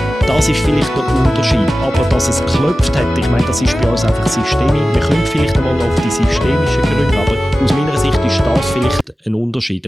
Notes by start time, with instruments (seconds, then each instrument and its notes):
Already playing: clean electric guitar A3 F#4 C#5, grand piano C#4 F#4 B4 C#5, tenor saxophone B4, tonewheel organ B4 C#5 F#5 C#6
0.21 fingered electric bass F#1, grand piano C#4 F#4 B4 C#5, tenor saxophone A4, kick, closed hi-hat
0.30 fingered electric bass G#1, closed hi-hat
0.38 fingered electric bass A1, grand piano A2 B3 E4 A4 B4, tonewheel organ E5 A5 E6, kick, closed hi-hat
0.64 grand piano B3 E4 A4 B4, tenor saxophone G#4, kick, closed hi-hat
0.72 fingered electric bass A1
0.81 clean electric guitar B3 E4 A4 B4, grand piano B3 E4 A4 B4, tenor saxophone F#4, snare, closed hi-hat
0.94 muted fingered electric bass stroke, snare
1.07 fingered electric bass B1, grand piano B3 E4 A4 B4, closed hi-hat
1.16 closed hi-hat
1.25 fingered electric bass A2, grand piano B3 E4 A4 B4, tenor saxophone E4, kick, closed hi-hat
1.50 fingered electric bass E2, grand piano B3 E4 A4 B4, kick, closed hi-hat
1.67 fingered electric bass A1, clean electric guitar B3 E4 A4 B4, grand piano B3 E4 A4 B4, tenor saxophone C#4, snare, closed hi-hat
1.81 snare
1.93 fingered electric bass E1, clean electric guitar B3 E4 A4 B4, grand piano B3 E4 A4 B4, tenor saxophone E4, closed hi-hat
2.02 fingered electric bass F#1, closed hi-hat
2.11 fingered electric bass E1, grand piano E3 B3 E4 G#4 B4, tenor saxophone C#4, tonewheel organ E5 G#5 E6, kick, closed hi-hat
2.36 grand piano B3 E4 G#4 B4, closed hi-hat
2.46 fingered electric bass E1
2.54 clean electric guitar B3 E4 G#4 B4, grand piano B3 E4 G#4 B4, tenor saxophone D4, snare, closed hi-hat
2.67 muted fingered electric bass stroke, snare
2.79 fingered electric bass G#1, grand piano B3 E4 G#4 B4, tenor saxophone C#4, kick, closed hi-hat
2.88 kick, closed hi-hat
2.97 fingered electric bass E2, grand piano B3 E4 G#4 B4, kick, closed hi-hat
3.22 fingered electric bass B1, grand piano B3 E4 G#4 B4, clean electric guitar F#4, closed hi-hat
3.39 clean electric guitar G#3 B3 E4 G#4 B4, grand piano B3 E4 G#4 B4, tenor saxophone D4, snare, closed hi-hat
3.64 fingered electric bass F#1, clean electric guitar D3 B3, grand piano B3 E4 G#4 B4, tenor saxophone E4, kick, closed hi-hat
3.74 fingered electric bass G#1
3.82 fingered electric bass A1, grand piano A2 C#4 E4 A4 C#5, tonewheel organ C#5, kick, closed hi-hat
4.02 tenor saxophone F4
4.08 grand piano C#4 E4 A4 C#5, tenor saxophone F#4, kick, closed hi-hat
4.17 fingered electric bass A1
4.25 clean electric guitar A3 C#4 E4 A4, grand piano C#4 E4 A4 C#5, snare, closed hi-hat
4.38 muted fingered electric bass stroke, snare
4.51 fingered electric bass C#2, grand piano C#4 E4 A4 C#5, closed hi-hat
4.68 fingered electric bass A2, grand piano C#4 E4 A4 C#5, tenor saxophone G#4, kick, closed hi-hat
4.94 fingered electric bass E2, grand piano C#4 E4 A4 C#5, kick, closed hi-hat
5.11 fingered electric bass A1, clean electric guitar A3 C#4 E4 A4, grand piano C#4 E4 C#5, tenor saxophone A4, snare, closed hi-hat
5.24 snare
5.37 fingered electric bass E1, clean electric guitar A3 C#4 E4 A4, grand piano C#4 E4 A4 C#5, closed hi-hat
5.47 fingered electric bass F#1, tenor saxophone A4
5.55 fingered electric bass E1, grand piano E3 B3 E4 G#4 B4, tenor saxophone G#4, tonewheel organ B4 G#5, kick, closed hi-hat
5.80 grand piano B3 E4 G#4 B4, closed hi-hat
5.89 fingered electric bass E1
5.97 clean electric guitar G#3 B3 E4 G#4, grand piano B3 E4 G#4 B4, snare, closed hi-hat
6.11 muted fingered electric bass stroke
6.23 fingered electric bass G#1, grand piano B3 E4 G#4 D5, kick, closed hi-hat
6.32 kick, closed hi-hat
6.37 fingered electric bass E2, grand piano B3 E4 G#4 B4, clean electric guitar E4, tenor saxophone C#5
6.41 clean electric guitar G#3, tenor saxophone B4, kick, closed hi-hat
6.66 fingered electric bass B1, grand piano B3 E4 G#4 B4, clean electric guitar F#4, closed hi-hat
6.83 fingered electric bass G#1, clean electric guitar G#3 B3 E4 G#4, grand piano B3 E4 G#4 B4, tenor saxophone B4, snare, closed hi-hat
6.97 snare
7.09 grand piano B3 E4 G#4 B4, tenor saxophone A4, kick, closed hi-hat
7.18 fingered electric bass E1
7.27 fingered electric bass F#1, grand piano C#4 F#4 G#4 A4, tonewheel organ A4 F#5 C#6, kick, closed hi-hat
7.52 grand piano C#4 F#4 G#4 B4, tenor saxophone G#4, kick, closed hi-hat
7.62 fingered electric bass F#1
7.70 clean electric guitar F#3 A3 C#4 G#4, grand piano C#4 F#4 G#4 A4, tenor saxophone F#4, snare, closed hi-hat
7.84 muted fingered electric bass stroke
7.95 fingered electric bass G#1, grand piano C#4 F#4 G#4 A4, closed hi-hat
8.04 closed hi-hat
8.13 fingered electric bass F#2, grand piano C#4 F#4 G#4 A4, tenor saxophone E4, kick, closed hi-hat
8.38 fingered electric bass C#2, grand piano C#4 F#4 G#4 A4, kick, closed hi-hat
8.55 fingered electric bass F#1, clean electric guitar F#3 A3 C#4 G#4, tenor saxophone C#4, grand piano G#4 A4, snare, closed hi-hat
8.69 snare
8.82 fingered electric bass E1, clean electric guitar F#3 A3 C#4 G#4, grand piano C#4 F#4 G#4 A4, tenor saxophone D4, closed hi-hat
8.91 fingered electric bass F#1